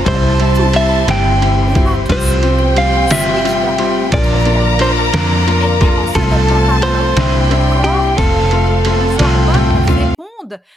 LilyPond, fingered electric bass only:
\new Staff \with { instrumentName = "Fingered electric bass" } { \clef bass \time 6/8 \key c \mixolydian \tempo 4. = 59 c,4. g,,4. | c,4. g,,4. | bes,,4. f,4. | c,4. c,4. |
f,,4. c,4. | }